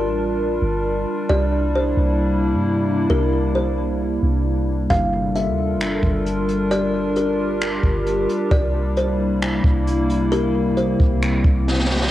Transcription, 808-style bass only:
0.06 A1
0.62 G1
1.30 C2
1.97 C2
2.53 G2
3.10 C2
4.23 C2
4.90 G1
5.47 D2
5.75 G1
6.03 G1
7.83 G1
8.51 C2
9.64 C2
11.00 C2
11.44 C2

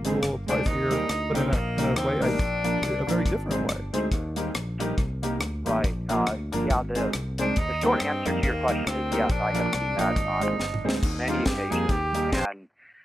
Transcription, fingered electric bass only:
Already playing: G#1
0.22 G1
0.48 D2
0.67 D#2
1.09 D2
1.34 C2
1.53 A#1
1.95 D#2
2.21 A1
2.40 A#1
2.82 C2
3.08 A#1
3.26 G#1
3.68 G1
3.94 D2
4.12 D#2
4.55 A#1
4.98 C2
5.42 D2
5.68 A1
5.84 A#1
6.28 D2
6.54 G1
6.71 G#1
7.15 C2
7.57 D#2
8.01 G2
8.27 F2
8.44 D#2
8.87 D2
9.30 A#1
9.74 C2
9.99 A#1
10.17 G#1
10.60 G1
10.86 D2
11.03 D#2
11.46 G2
11.72 F2
11.90 D#2
12.33 A#1

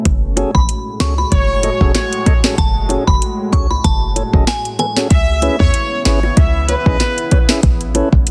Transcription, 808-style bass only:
0.05 F#1
0.55 A1
1.00 C#2
1.32 F#1
1.81 E1
2.58 F#1
3.08 F#1
3.53 C#2
3.84 F#1
4.33 F#1
5.11 C#2
5.60 E2
6.06 G#1
6.37 C#2
6.86 B1
7.63 A1
8.13 A1

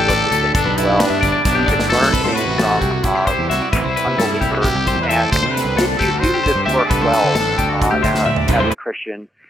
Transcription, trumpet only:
Already playing: A4
0.55 D4
0.77 E4
1.00 D4
1.45 D4
1.88 A4
2.33 F#4
3.04 E4
3.26 G4
3.48 F#4
3.70 E4
4.60 G4
5.02 B4
5.08 A4
5.31 C5
5.47 C5
5.51 B4
5.97 A4
6.19 C5
6.64 G4
6.86 A4

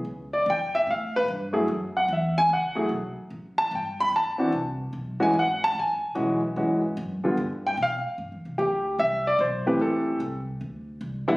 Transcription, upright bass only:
0.05 C#2
0.46 F2
0.87 A2
1.28 G2
1.68 F#2
2.08 E2
2.49 C#2
2.89 B1
3.16 muted upright bass stroke
3.30 A1
3.71 G1
4.12 D2
4.52 C2
4.93 B1
5.19 muted upright bass stroke
5.33 G#1
5.75 A1
6.15 B1
6.56 G#2
6.97 F#2
7.23 muted upright bass stroke
7.37 G2
7.77 B2
8.05 muted upright bass stroke
8.18 G2
8.32 E2
8.45 C2
8.59 D2
8.99 C2
9.39 B1
9.80 A1
10.20 C2
10.61 D2
11.01 C2

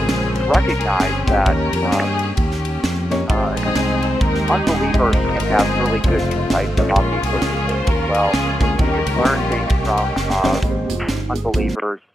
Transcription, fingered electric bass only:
0.09 A#1
0.55 C2
1.01 G1
1.27 G#1
1.46 D#2
1.73 F2
1.92 G2
2.38 D#2
2.83 F2
3.30 G#1
3.56 A#1
3.75 C2
4.21 D#2
4.67 D#1
4.94 E1
5.13 F1
5.40 G#1
5.59 G1
6.04 F1
6.50 G#1
6.77 A1
6.96 A#1
7.23 C2
7.42 C#2
7.87 D#2
8.33 C#2
8.61 D2
8.79 D#2
9.06 C#2
9.25 A#1
9.70 C2
10.16 F#1
10.43 G1
10.62 G#1
10.89 F1
11.08 G1
11.54 G#1

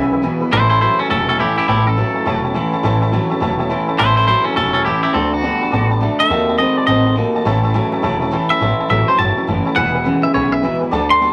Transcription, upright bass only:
Already playing: B1
0.42 muted upright bass stroke
0.52 A1
0.99 muted upright bass stroke
1.10 E1
1.58 muted upright bass stroke
1.68 A1
2.15 muted upright bass stroke
2.26 E1
2.73 muted upright bass stroke
2.84 A1
3.30 muted upright bass stroke
3.41 E1
3.88 muted upright bass stroke
4.00 A1
4.46 muted upright bass stroke
4.57 E1
5.04 muted upright bass stroke
5.15 D2
5.62 muted upright bass stroke
5.73 A1
6.19 muted upright bass stroke
6.30 D#2
6.76 muted upright bass stroke
6.87 A1
7.34 muted upright bass stroke
7.45 A1
7.92 muted upright bass stroke
8.03 E1
8.50 muted upright bass stroke
8.61 A1
8.79 muted upright bass stroke
8.90 A1
9.18 G1
9.36 muted upright bass stroke
9.48 F#1
9.66 muted upright bass stroke
9.77 E1
10.24 muted upright bass stroke
10.35 B1
10.81 muted upright bass stroke
10.92 D2

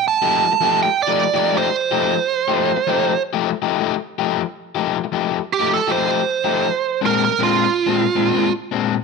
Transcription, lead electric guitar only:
0.08 A5
0.83 G5
1.02 D5
1.58 C5
5.53 G4
5.74 A4
5.92 C5
7.06 A#4
7.25 A#4
7.43 F4

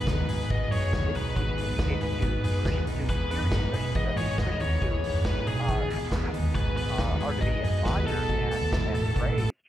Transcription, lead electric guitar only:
Already playing: B4
0.51 D#5
0.72 C#5
1.15 B4
1.37 B4
3.09 B4
3.31 B4
3.96 D#5
4.18 C#5
4.39 D#5
4.61 C#5
5.26 B4
5.48 G#4
6.55 B4
6.77 B4
7.41 D#5
7.85 B4
8.07 A4

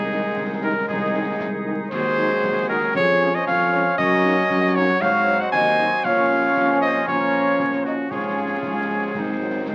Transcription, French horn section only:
0.11 D#3 G#3 D#4
0.63 D#3 G#3 D#4
1.14 D#3 G#3 D#4
1.66 D#3 G#3 D#4
2.17 F#3 G#3 D#4
2.68 F#3 G#3 D#4
3.20 F3 G#3 C#4
3.72 F3 G#3 C#4
4.24 A#3 C#4 D#4
4.75 A#3 C#4 D#4
5.27 F#3 C4 D#4
5.79 F#3 C4 D#4
6.05 F3 C#4
7.08 F3 C#4
8.11 F3 C#4
9.14 D#3 C4 D#4

